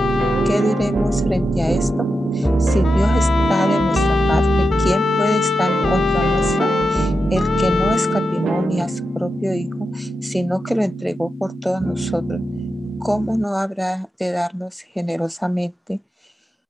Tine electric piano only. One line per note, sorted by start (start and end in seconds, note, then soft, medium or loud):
0.00 0.27 C#3 medium
0.00 0.28 G3 medium
0.00 0.28 A#3 medium
0.00 0.29 C4 medium
0.00 0.29 F4 loud
0.38 0.84 C#3 medium
0.38 0.84 G3 medium
0.38 0.85 A#3 medium
0.38 0.85 C4 medium
0.38 0.86 F4 medium
0.93 1.56 C#3 medium
0.93 1.57 G3 medium
0.93 1.57 A#3 medium
0.93 1.57 C4 medium
0.93 1.58 F4 medium
1.67 2.31 C#3 medium
1.67 2.31 G3 medium
1.67 2.32 A#3 medium
1.67 2.32 C4 medium
1.71 1.78 E4 medium
1.78 2.36 F4 medium
2.42 3.19 D3 medium
2.42 3.20 G3 medium
2.42 3.20 A#3 medium
2.42 3.21 C4 medium
2.46 3.21 E4 loud
3.39 3.84 D3 medium
3.39 3.85 G3 medium
3.39 3.85 A#3 medium
3.39 3.86 C4 medium
3.39 3.86 D4 medium
3.92 5.16 D3 medium
3.92 5.16 G3 medium
3.92 5.17 A#3 medium
3.92 5.17 C4 medium
3.92 5.18 G4 medium
5.80 6.28 D#3 medium
5.80 6.28 G3 medium
5.80 6.29 A3 medium
5.80 6.29 C4 medium
5.80 6.29 F4 medium
6.40 6.85 D#3 medium
6.40 6.85 G3 medium
6.40 6.86 A3 medium
6.40 6.86 C4 medium
6.40 6.86 F4 medium
6.93 7.56 D#3 medium
6.93 7.57 G3 medium
6.93 7.57 A3 medium
6.93 7.58 C4 medium
6.93 7.58 D#4 medium
7.69 8.32 D#3 medium
7.69 8.32 G3 medium
7.69 8.32 A3 medium
7.69 8.33 C4 medium
7.69 7.78 E4 medium
7.79 8.37 F4 medium
8.43 8.75 D#3 medium
8.43 8.75 G3 medium
8.43 8.76 A3 medium
8.43 8.77 C4 medium
8.43 8.77 D#4 medium
8.80 11.77 C#3 medium
8.80 11.78 G#3 medium
8.80 11.79 A#3 medium
8.85 11.80 C4 medium
8.85 11.80 F4 medium
11.79 13.44 D#2 medium
11.79 13.44 C#3 medium
11.79 13.44 G3 medium
11.83 13.44 A#3 medium
11.83 13.44 C4 medium
11.83 13.44 F4 medium